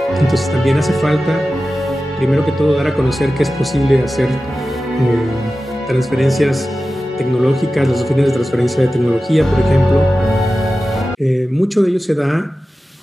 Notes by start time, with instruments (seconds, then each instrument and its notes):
Already playing: grand piano G#2 G#3 C#4 B4
0.08 double bass section F#1, grand piano F#2, cello section F#4, viola section A4, french horn section A4 C#5, violin section C#5 A5
0.44 grand piano C#3, cello section A4, viola section A4, violin section C#5 A5
0.78 double bass section F#1, cello section F#4, grand piano A4, viola section A4, violin section C#5 A5
1.16 grand piano C#4, viola section A4, violin section C#5 A5
1.52 double bass section F#1, grand piano F#2, cello section C#4, viola section A4, violin section C#5 A5
1.88 grand piano C#3, viola section A4, violin section C#5
1.93 violin section A5
2.25 double bass section F#1, grand piano A4, viola section A4, violin section C#5 A5
2.63 grand piano C#4, viola section A4, violin section C#5 A5
3.00 grand piano C#2, double bass section C#2, cello section F3, viola section B4, french horn section B4, violin section C#5 G#5
3.37 grand piano G#2, viola section B4, violin section C#5 G#5
3.73 double bass section C#2, cello section G#3, grand piano G#4, viola section B4, violin section C#5 G#5
4.10 grand piano B3, viola section B4, violin section C#5 G#5
4.47 grand piano D2, double bass section D2, cello section B3, french horn section F#4 A4, viola section A4, violin section A4 F#5
4.86 grand piano F#4 A4, viola section A4, violin section A4 F#5
5.24 double bass section C#2, grand piano C#2, cello section A3, french horn section B4 F5, viola section B4, violin section F5
5.28 violin section C#5
5.66 cello section G#3, grand piano F4 B4, viola section B4, violin section C#5 F5
6.07 double bass section F#2, grand piano F#2, cello section G#3, french horn section A4, violin section F#5
6.11 french horn section F#4, viola section A4, violin section C#5
6.51 grand piano C#3, viola section A4, violin section C#5 F#5
6.95 double bass section F#2, cello section F#3, grand piano F#4, viola section A4, violin section C#5 F#5
7.36 grand piano C#4, viola section A4, violin section C#5 F#5
7.76 grand piano F#2, double bass section F#2, viola section A4, violin section C#5 F#5
8.16 grand piano C#3, viola section A4, violin section C#5 F#5
8.57 double bass section F#2, grand piano F#4, violin section C#5 F#5
8.62 viola section A4
8.99 grand piano C#4, viola section A4, violin section C#5 F#5
9.38 grand piano F#1 F#2, double bass section F#1, cello section F#2, timpani F#2, bassoon F#3, french horn section F#3, clarinet C#5, violin section C#5 A5, cor anglais F#5, flute A5, concert bass drum, crash
9.42 viola section A3
9.81 viola section B3
10.17 double bass section A1, cello section A2, french horn section A3, grand piano C#4 F#4 A4, viola section C#4, violin section F#5
10.58 viola section C#4
10.93 double bass section G#1, grand piano G#1 G#2, cello section G#2, bassoon F3, french horn section B3, violin section F5 G#5, clarinet F5, cor anglais G#5, flute B5
10.97 viola section B3